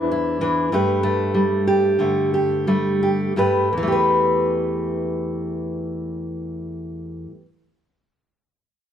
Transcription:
Already playing: E2 E3 D4 E4 C5
0.12 E4
0.41 E3 D4
0.72 G2 A3 G4 B4
1.03 A3
1.34 G3
1.67 G4
1.99 D3 A3
2.34 G4
2.67 G3 A3
3.03 G4
3.36 G2 A3 G4 B4
3.73 E2
3.77 E3
3.83 A3
3.88 G4
3.92 B4

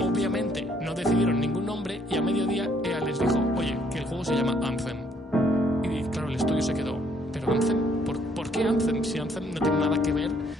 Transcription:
Already playing: A#1 A#2 A#3 D4 F4 G4 A4
0.33 C5
0.51 D5
0.69 F5
0.86 D5
1.04 A#1 A#2 A#3 D4 F4 G4
2.11 A#3 D4 F4 G4
2.48 G4
2.66 C5
2.84 A#4
3.02 G4
3.19 C2 C3 A#3 C4 E4 F#4
3.27 G4
4.26 A#3 C4 E4 A#4
5.33 F1 F2 A3 C4 D#4 F4
6.39 A3 C4 D#4 G4
7.46 G1 G2 A#3 F4 G4 A4
8.54 A3 F4 G4 A4
8.61 A#3
9.61 G1 G2 D4 D#4 G4 A#4

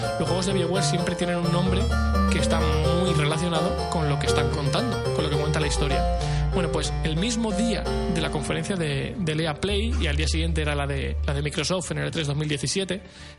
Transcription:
0.02 A2 C5 F5
0.25 B2 A4 C5
0.50 C3
0.74 D3 F4 B4
0.98 E3 A4 C5
1.21 F3
1.43 D3 A4 D5
1.66 A#2
1.80 E5
1.90 A2 D5 F5
2.13 G2 D5
2.28 A#4
2.38 A2 C5
2.50 A#4
2.60 A#2 D5
2.72 A#4
2.83 C3 G4 C5
3.06 D3 E4 G4
3.31 E3
3.54 F3 D4 G4
3.78 E3 F4 A4
4.02 D3
4.26 A#2 G4 A#4
4.51 D3
4.66 C5
4.77 A#2 D5
4.92 A#4
5.05 C3 C5
5.19 A4
5.31 D3 G4 A#4
5.61 E3 A4
5.77 G4
5.90 F3 C4 F4
6.21 D3
6.52 C3
6.84 D3
7.17 E3
7.51 F3
7.85 F2 C3 A3 C4 F4 A4

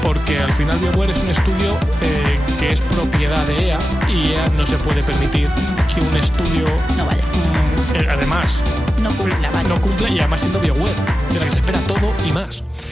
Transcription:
Already playing: B3 E4 G4
0.05 E3 E4 E5, kick, closed hi-hat
0.16 E3, closed hi-hat
0.27 E2 G3, open hi-hat
0.38 E2 G3, closed hi-hat
0.49 D4 D5, kick, clap, closed hi-hat
0.61 D3, closed hi-hat
0.71 E2 E3, open hi-hat, high conga
0.82 E2 B2 C4 C5, closed hi-hat
0.93 E3, kick, closed hi-hat
1.05 E3 D4 D5, closed hi-hat
1.16 E1 G3, open hi-hat, high conga
1.27 E2 G3, closed hi-hat
1.37 B2, kick, clap, closed hi-hat
1.49 E4 E5, closed hi-hat
1.60 E2 E3, open hi-hat
1.71 E2 B2, closed hi-hat
1.82 C3 E3 C4 D4 E4 D5, kick, closed hi-hat
1.93 E3, closed hi-hat
2.04 C2 G3, open hi-hat, high conga
2.15 C2 G3, closed hi-hat
2.26 C4 C5, kick, clap, closed hi-hat
2.37 D3, closed hi-hat
2.48 C2 E3, open hi-hat, high conga
2.59 C2 B2 B3 B4, closed hi-hat
2.70 E3, kick, closed hi-hat
2.81 E3 C4 C5, closed hi-hat
2.92 G1 G3, open hi-hat
3.03 C2 G3, closed hi-hat, high conga
3.14 B2, kick, clap, closed hi-hat
3.25 D4 E4 D5, closed hi-hat
3.36 C2 E3, open hi-hat, high conga
3.47 C2 B2, closed hi-hat
3.58 E3 E4 F#4 E5, kick, closed hi-hat
3.69 E3, closed hi-hat
3.80 C2 G3, open hi-hat
3.91 C2 G3, closed hi-hat
4.02 B2 D4 D5, kick, clap, closed hi-hat
4.13 D3, closed hi-hat
4.24 C2 E3, open hi-hat, high conga
4.36 C2 B2 C4 C5, closed hi-hat
4.46 E3, kick, closed hi-hat
4.58 E3 D4 D5, closed hi-hat
4.69 C2 B2, open hi-hat, high conga
4.80 G1 E3, closed hi-hat
4.91 B3, kick, clap, open hi-hat
5.02 E3 G4 G5, closed hi-hat
5.13 C2 E3, open hi-hat
5.24 G1 E4, closed hi-hat
5.35 D3 E3 A3 B3 F#4 F#5, kick, closed hi-hat
5.46 E3, closed hi-hat
5.57 D2 F#3, open hi-hat, high conga
5.68 D2 F#3, closed hi-hat
5.79 B2 E4 E5, kick, clap, closed hi-hat
5.90 D3, closed hi-hat
6.01 D2 E3, open hi-hat, high conga
6.12 D2 B2 D4 D5, closed hi-hat
6.23 E3, kick, closed hi-hat
6.34 E3 E4 E5, closed hi-hat
6.45 D1 F#3, open hi-hat
6.56 D2 F#3, high conga
6.67 B2, kick, clap, closed hi-hat
6.78 E4 F#4 F#5, closed hi-hat
6.89 D2 E3, open hi-hat, high conga
7.00 D2 B2, closed hi-hat
7.11 E3 D4 D5, kick, closed hi-hat
7.22 E3, closed hi-hat
7.33 D2 F#3, open hi-hat
7.44 D2 F#3, closed hi-hat
7.55 B2 B3 B4, kick, clap, closed hi-hat
7.66 D3, closed hi-hat
7.77 D2 E3, open hi-hat, high conga
7.88 D2 B2 B3 B4, closed hi-hat
7.99 E3, kick, closed hi-hat
8.11 E3 C4 C5, closed hi-hat
8.22 D1 F#3, open hi-hat, high conga
8.33 D2 F#3, closed hi-hat
8.44 B2, kick, clap, closed hi-hat
8.55 D4 E4 D5, closed hi-hat
8.66 D2 E3, open hi-hat
8.77 D2 B2, closed hi-hat
8.88 E3 A3 D4 G4 D5, kick, closed hi-hat
8.99 E3, closed hi-hat
9.10 G2 G3, open hi-hat, high conga
9.21 G2 G3, closed hi-hat
9.32 B2 C4 C5, kick, clap, closed hi-hat
9.43 D3, closed hi-hat
9.54 G2 E3, open hi-hat, high conga
9.65 G2 B2 B3 B4, closed hi-hat
9.76 E3, kick, closed hi-hat
9.87 E3 C4 C5, closed hi-hat
9.98 G1 G3, open hi-hat
10.09 G2 G3, closed hi-hat, high conga
10.20 B2, kick, clap, closed hi-hat
10.31 D4 E4 D5, closed hi-hat
10.42 G2 E3, open hi-hat, high conga
10.53 G2 B2, closed hi-hat
10.64 E3 E4, kick, closed hi-hat
10.75 E3, closed hi-hat
10.86 G2 G3, open hi-hat
10.97 G2 G3, closed hi-hat
11.08 B2 C4 C5, kick, clap, closed hi-hat
11.19 D3, closed hi-hat
11.30 G2 E3, open hi-hat, high conga
11.41 G2 B2 B3 B4, closed hi-hat
11.52 E3, kick, closed hi-hat
11.63 E3 A3 A4, closed hi-hat
11.74 D2 G3, open hi-hat, high conga
11.85 G2 G3, closed hi-hat
11.97 B2, kick, clap, open hi-hat
12.08 G3 E4 G4, closed hi-hat
12.18 G2 E3, open hi-hat
12.30 G2 B2, closed hi-hat

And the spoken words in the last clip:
Porque al final BioWare es un estudio eh, que es propiedad de EA y EA no se puede permitir mm. que un estudio... No vaya. Mm, eh, además, no cumpla, vaya. No cumpla y además siendo BioWare, de la que se espera todo y más.